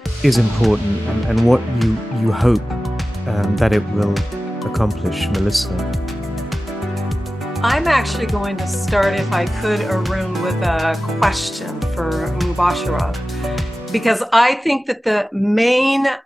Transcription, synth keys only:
\new Staff \with { instrumentName = "Synth keys" } { \time 4/4 \key a \mixolydian \tempo 4 = 102 r8 <g a d' e'>8. r8 <g a d' e'>8. r8. <g a d' e'>8. | r8 <fis b d' fis'>8. r8 <fis b d' fis'>8. r8. <fis b d' fis'>8. | r8 <g b d' e'>8. r8 <g b d' e'>8. r8. <g b d' e'>16 <g b d' fis'>8~ | <g b d' fis'>16 r16 <g b d' fis'>8. r8 <g b d' fis'>8. r8. <g b d' fis'>8. |
<a d' e' g' a'>8. r8. <a d' e' g' b'>8. r8 <a d' e' g' b'>8. r8 | <b d' fis' b' d''>8. r8. <b d' fis' b' d''>8. r8 <b d' fis' b' d''>8. r8 | }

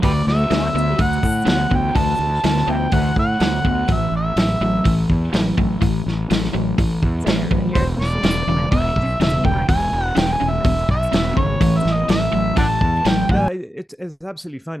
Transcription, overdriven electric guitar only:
\new Staff \with { instrumentName = "Overdriven electric guitar" } { \clef bass \time 4/4 \key a \major \tempo 4 = 124 <d a>4 <d b>8 <d b>8 <d a>4 <d b>8 <d b>8 | <d a>4 <d b>8 <d b>8 <d a>4 <d b>8 <d b>8 | <a, e>4 <a, fis>8 <a, fis>8 <a, e>4 <a, fis>8 <a, fis>8 | <a, e>4 <a, fis>8 <a, fis>8 <a, e>4 <a, fis>8 <a, fis>8 |
<e, b,>4 <e, cis>8 <e, cis>8 <e, b,>4 <e, cis>8 <e, cis>8 | <e, b,>4 <e, cis>8 <e, cis>8 <e, b,>4 <e, cis>8 <e, cis>8 | <a, e>4 <a, fis>8 <a, fis>8 <a, e>4 <a, fis>8 <a, fis>8 | }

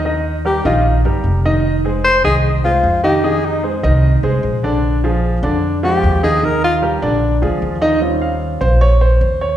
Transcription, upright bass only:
\new Staff \with { instrumentName = "Upright bass" } { \clef bass \time 4/4 \key ees \major \tempo 4 = 151 ees,4. bes,,4 g,,8 f,,4~ | f,,4. c,4. f,4~ | f,4. c,4 c,8 bes,,4~ | bes,,4. f,4. ees,4~ |
ees,4. bes,,4 d,8 ees,4~ | ees,4. bes,,4. ees,4 | }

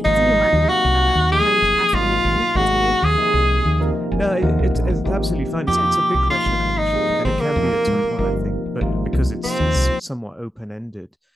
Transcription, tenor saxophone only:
\new Staff \with { instrumentName = "Tenor saxophone" } { \time 4/4 \key aes \mixolydian \tempo 4 = 96 ees'4 ges'4 aes'4 f'4 | ges'8. aes'4. r4. r16 | \key aes \major r4 g'4 f'8. ees'8. c'16 bes16~ | bes4~ bes16 r4. r16 c'4 | }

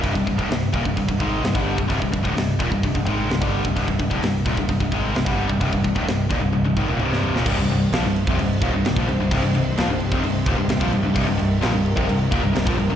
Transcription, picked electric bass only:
\new Staff \with { instrumentName = "Picked electric bass" } { \clef bass \time 4/4 \key c \minor \tempo 4 = 129 c,,16 c,,16 c,,16 d,,16 c,,8 ees,,16 c,,16 c,,16 c,,16 aes,,8 c,,16 g,,8 c,,16 | c,,16 c,,16 c,,16 d,,16 c,,8 ees,,16 c,,16 c,,16 c,,16 aes,,8 c,,16 g,,8 c,,16 | c,,16 c,,16 c,,16 d,,16 c,,8 ees,,16 c,,16 c,,16 c,,16 aes,,8 c,,16 g,,8 c,,16 | c,,16 c,,16 c,,16 d,,16 c,,8 ees,,16 c,,16 c,,16 c,,16 aes,,16 ees,,16 c,,8. ees,,16 |
c,,16 c,,16 c,,8 bes,,16 c,,8 f,,16 c,,8 ees,,16 c,,16 c,,16 bes,,16 c,,16 c,,16 | c,,16 c,,16 c,,8 bes,,16 c,,8 f,,16 c,,8 ees,,16 c,,16 c,,16 bes,,16 c,,16 c,,16 | c,,16 c,,16 c,,8 bes,,16 c,,8 f,,16 c,,8 ees,,16 c,,16 c,,16 bes,,16 c,,16 c,,16 | }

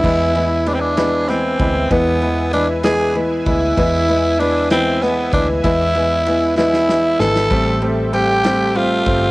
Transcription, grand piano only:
\new Staff \with { instrumentName = "Grand piano" } { \clef bass \time 6/8 \key e \phrygian \tempo 4. = 64 <e gis b>8 <e gis b>8 <e gis b>8 <e gis b>8 <e gis b>8 <e gis b>8 | <e gis b>8 <e gis b>8 <e gis b>8 <e gis b>8 <e gis b>8 <e gis b>8 | <e gis b>8 <e gis b>8 <e gis b>8 <e gis b>8 <e gis b>8 <e gis b>8 | <e gis b>8 <e gis b>8 <e gis b>8 <e gis b>8 <e gis b>8 <e gis b>8 |
<g a c'>8 <g a c'>8 <g a c'>8 <g a c'>8 <g a c'>8 <g a c'>8 | }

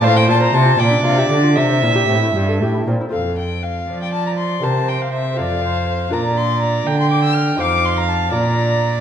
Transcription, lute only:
<<
  \new Staff \with { instrumentName = "Lute" } { \time 6/8 \key f \major \tempo 4. = 80 r16 c'16 f'16 c''16 c'16 f'16 r16 d'16 f'16 g'16 d'16 f'16 | r16 c'16 e'16 g'16 c'16 e'16 g'16 a'16 g'16 e'16 c'16 e'16 | <c' f' a'>2. | <c' g' bes'>4. <c' f' a'>4. |
<d' f' bes'>2. | <ees' f' c''>4. <d' f' d''>4. | }
  \new Staff \with { instrumentName = "Lute" } { \clef bass \time 6/8 \key f \major a,8 bes,8 c8 bes,8 c8 d8 | c8 bes,8 a,8 g,8 a,8 bes,8 | f,4. f4. | c4. f,4. |
bes,4. d4. | f,4. bes,4. | }
>>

